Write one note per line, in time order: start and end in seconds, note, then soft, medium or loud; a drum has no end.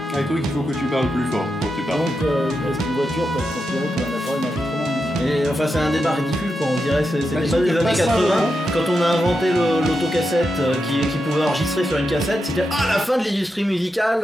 0.00 0.13 E3 loud
0.00 0.13 B3 loud
0.00 0.13 D#4 loud
0.00 0.14 G#4 loud
0.00 0.41 G#4 medium
0.13 0.30 G#2 medium
0.13 0.44 E3 medium
0.13 0.44 B3 medium
0.13 0.44 D#4 medium
0.13 0.45 G#4 loud
0.13 open hi-hat medium
0.30 0.65 E2 medium
0.44 0.73 E3 medium
0.44 0.72 B3 loud
0.44 0.73 D#4 loud
0.44 0.74 G#4 medium
0.44 kick loud
0.44 snare loud
0.73 0.86 E2 medium
0.73 1.01 E3 loud
0.73 1.01 B3 loud
0.73 1.02 D#4 medium
0.73 1.64 G#4 medium
0.73 1.02 G#4 loud
0.73 open hi-hat medium
0.89 snare soft
1.02 1.27 E2 loud
1.02 1.30 E3 loud
1.02 1.30 B3 loud
1.02 1.30 D#4 loud
1.02 1.32 G#4 loud
1.02 kick loud
1.31 1.57 G#2 medium
1.31 1.61 E3 medium
1.31 1.60 B3 medium
1.31 1.61 D#4 medium
1.31 1.62 G#4 loud
1.31 open hi-hat medium
1.61 1.89 E3 loud
1.61 1.89 B3 loud
1.61 1.89 D#4 loud
1.61 1.91 G#4 loud
1.61 1.90 B4 medium
1.61 kick loud
1.61 snare loud
1.90 2.19 E3 medium
1.90 2.19 B3 medium
1.90 2.19 D#4 medium
1.90 2.21 G#4 medium
1.90 2.24 B4 loud
1.90 open hi-hat medium
2.07 snare medium
2.19 2.49 E3 loud
2.19 2.45 E3 medium
2.19 2.49 B3 loud
2.19 2.49 D#4 loud
2.19 2.50 G#4 loud
2.19 2.53 D#5 loud
2.19 kick loud
2.49 2.74 B1 loud
2.49 2.79 E3 medium
2.49 2.78 B3 loud
2.49 2.78 D#4 medium
2.49 2.79 G#4 medium
2.49 2.81 G#4 medium
2.49 open hi-hat medium
2.79 3.08 E3 loud
2.79 3.07 B3 loud
2.79 3.08 D#4 loud
2.79 3.09 G#4 medium
2.79 3.41 B4 loud
2.79 kick loud
2.79 snare loud
3.08 3.33 D#2 loud
3.08 3.37 E3 loud
3.08 3.37 B3 medium
3.08 3.37 D#4 medium
3.08 3.38 G#4 medium
3.08 open hi-hat medium
3.38 3.50 E2 loud
3.38 3.67 E3 loud
3.38 3.67 A3 medium
3.38 3.68 E4 loud
3.38 3.68 G#4 loud
3.38 3.69 C#5 loud
3.38 3.97 C#5 loud
3.38 kick loud
3.38 crash loud
3.68 3.97 E3 medium
3.68 3.92 F#3 medium
3.68 3.97 A3 loud
3.68 3.98 E4 medium
3.68 3.98 G#4 medium
3.68 3.98 C#5 loud
3.68 open hi-hat medium
3.97 4.26 E3 loud
3.97 4.26 A3 loud
3.97 4.27 E4 loud
3.97 4.27 G#4 loud
3.97 4.59 C#5 loud
3.97 4.27 C#5 loud
3.97 kick loud
3.97 snare loud
4.27 4.56 E3 loud
4.27 4.55 A3 medium
4.27 4.57 E4 medium
4.27 4.56 G#4 medium
4.27 4.57 C#5 medium
4.27 open hi-hat medium
4.43 snare medium
4.56 4.68 C#3 loud
4.56 4.86 E3 loud
4.56 4.85 A3 loud
4.56 4.87 E4 loud
4.56 4.86 G#4 loud
4.56 4.87 C#5 loud
4.56 5.47 E5 loud
4.56 kick loud
4.85 5.02 C#3 medium
4.85 5.15 E3 medium
4.85 5.15 A3 medium
4.85 5.16 E4 loud
4.85 5.15 G#4 loud
4.85 5.16 C#5 medium
4.85 open hi-hat medium
5.01 5.36 E2 medium
5.15 5.44 E3 loud
5.15 5.44 A3 loud
5.15 5.45 E4 loud
5.15 5.44 G#4 loud
5.15 5.46 C#5 loud
5.15 kick loud
5.15 snare medium
5.45 5.57 E2 medium
5.45 5.73 E3 medium
5.45 5.73 A3 medium
5.45 5.74 E4 medium
5.45 5.73 G#4 medium
5.45 5.74 C#5 loud
5.45 open hi-hat medium
5.73 5.98 E2 loud
5.73 6.03 E3 medium
5.73 6.02 A3 loud
5.73 6.04 E4 medium
5.73 6.03 G#4 medium
5.73 6.29 C#5 loud
5.73 6.04 C#5 loud
5.73 kick loud
6.03 6.27 C#3 medium
6.03 6.32 E3 medium
6.03 6.31 A3 medium
6.03 6.33 E4 medium
6.03 6.32 G#4 loud
6.03 6.34 C#5 loud
6.03 open hi-hat medium
6.32 6.60 E3 loud
6.32 6.60 A3 loud
6.32 6.61 E4 loud
6.32 6.61 G#4 loud
6.32 7.46 C#5 loud
6.32 6.62 C#5 loud
6.32 kick loud
6.32 snare loud
6.61 6.90 E3 medium
6.61 6.90 A3 medium
6.61 6.91 E4 medium
6.61 6.91 G#4 loud
6.61 6.92 C#5 medium
6.61 open hi-hat medium
6.78 snare medium
6.91 7.21 E3 loud
6.91 7.15 E3 loud
6.91 7.20 A3 loud
6.91 7.22 E4 loud
6.91 7.21 G#4 loud
6.91 7.22 C#5 loud
6.91 kick loud
7.21 7.45 E2 medium
7.21 7.50 E3 medium
7.21 7.50 A3 medium
7.21 7.51 E4 medium
7.21 7.51 G#4 medium
7.21 7.52 C#5 medium
7.21 open hi-hat medium
7.50 7.80 E3 loud
7.50 7.78 A3 loud
7.50 7.81 E4 medium
7.50 7.79 G#4 loud
7.50 7.81 C#5 loud
7.50 kick loud
7.50 snare medium
7.80 8.04 F#2 loud
7.80 8.09 F#3 medium
7.80 8.09 C#4 loud
7.80 8.10 E4 medium
7.80 8.10 A#4 loud
7.80 8.10 C#5 loud
7.80 mid tom loud
7.80 open hi-hat medium
7.94 floor tom loud
8.08 8.21 F#2 loud
8.08 8.38 F#3 medium
8.08 8.36 A#3 medium
8.08 8.38 C#4 loud
8.08 8.38 E4 loud
8.08 8.39 A#4 loud
8.08 8.39 C#5 medium
8.08 8.68 D#5 loud
8.08 kick loud
8.08 crash loud
8.37 8.62 D#3 medium
8.37 8.68 F#3 medium
8.37 8.66 A#3 loud
8.37 8.68 C#4 medium
8.37 8.68 E4 medium
8.37 8.69 A#4 loud
8.37 8.69 C#5 loud
8.37 open hi-hat medium
8.66 8.96 F#3 loud
8.66 8.96 A#3 loud
8.66 8.96 C#4 loud
8.66 8.97 E4 loud
8.66 8.97 A#4 loud
8.66 8.97 C#5 loud
8.66 9.25 E5 loud
8.66 kick loud
8.66 snare loud
8.96 9.26 F#3 medium
8.96 9.24 A#3 loud
8.96 9.26 C#4 medium
8.96 9.26 E4 loud
8.96 9.26 A#4 loud
8.96 9.26 C#5 medium
8.96 open hi-hat medium
9.13 snare medium
9.24 9.38 A#2 loud
9.24 9.55 F#3 loud
9.24 9.53 A#3 loud
9.24 9.55 C#4 loud
9.24 9.56 E4 loud
9.24 9.55 A#4 loud
9.24 9.56 C#5 loud
9.24 9.81 F#5 loud
9.24 kick loud
9.55 9.71 A#2 loud
9.55 9.84 F#3 medium
9.55 9.83 A#3 medium
9.55 9.83 C#4 loud
9.55 9.85 E4 loud
9.55 9.84 A#4 loud
9.55 9.84 C#5 loud
9.55 open hi-hat medium
9.71 10.06 F#2 loud
9.82 10.12 F#3 medium
9.82 10.12 A#3 medium
9.82 10.12 C#4 loud
9.82 10.13 E4 loud
9.82 10.13 A#4 loud
9.82 10.13 C#5 loud
9.82 10.43 F#5 loud
9.82 kick loud
9.86 snare loud
10.12 10.27 F#2 medium
10.12 10.42 F#3 medium
10.12 10.42 A#3 medium
10.12 10.42 C#4 medium
10.12 10.43 E4 medium
10.12 10.43 A#4 loud
10.12 10.43 C#5 loud
10.12 open hi-hat medium
10.30 snare soft
10.41 10.67 F#2 medium
10.41 10.71 F#3 loud
10.41 10.72 A#3 loud
10.41 10.70 C#4 loud
10.41 10.71 E4 medium
10.41 10.70 A#4 loud
10.41 10.71 C#5 loud
10.41 10.72 E5 loud
10.41 kick loud
10.71 10.97 A#2 loud
10.71 11.00 F#3 medium
10.71 11.01 A#3 medium
10.71 11.00 C#4 medium
10.71 11.01 E4 medium
10.71 11.00 A#4 medium
10.71 12.48 C#5 loud
10.71 11.00 C#5 loud
10.71 open hi-hat medium
11.01 11.31 F#3 loud
11.01 11.31 A#3 loud
11.01 11.30 C#4 loud
11.01 11.32 E4 loud
11.01 11.31 A#4 loud
11.01 11.31 C#5 loud
11.01 kick loud
11.01 snare loud
11.31 11.60 F#3 medium
11.31 11.60 A#3 loud
11.31 11.60 C#4 loud
11.31 11.61 E4 medium
11.31 11.60 A#4 loud
11.31 11.61 C#5 loud
11.31 open hi-hat medium
11.47 snare medium
11.61 11.89 F#3 medium
11.61 11.85 F#3 loud
11.61 11.89 A#3 loud
11.61 11.88 C#4 loud
11.61 11.90 E4 loud
11.61 11.89 A#4 loud
11.61 11.90 C#5 loud
11.61 kick loud
11.89 12.14 C#2 loud
11.89 12.18 F#3 loud
11.89 12.18 A#3 loud
11.89 12.17 C#4 medium
11.89 12.19 E4 loud
11.89 12.18 A#4 loud
11.89 12.18 C#5 loud
11.89 open hi-hat medium
12.18 12.48 F#3 loud
12.18 12.47 A#3 loud
12.18 12.48 C#4 loud
12.18 12.49 E4 medium
12.18 12.48 A#4 loud
12.18 12.48 C#5 loud
12.18 kick loud
12.18 snare loud
12.48 12.72 E2 loud
12.48 12.76 F#3 medium
12.48 12.76 A#3 medium
12.48 12.77 C#4 medium
12.48 12.77 E4 medium
12.48 12.77 A#4 medium
12.48 12.77 C#5 loud
12.48 open hi-hat medium
12.77 12.91 F#2 loud
12.77 13.04 F#3 medium
12.77 13.04 B3 loud
12.77 13.04 D#4 loud
12.77 13.04 E4 loud
12.77 13.04 A4 loud
12.77 13.04 A4 medium
12.77 13.04 E5 loud
12.77 kick loud
12.77 crash loud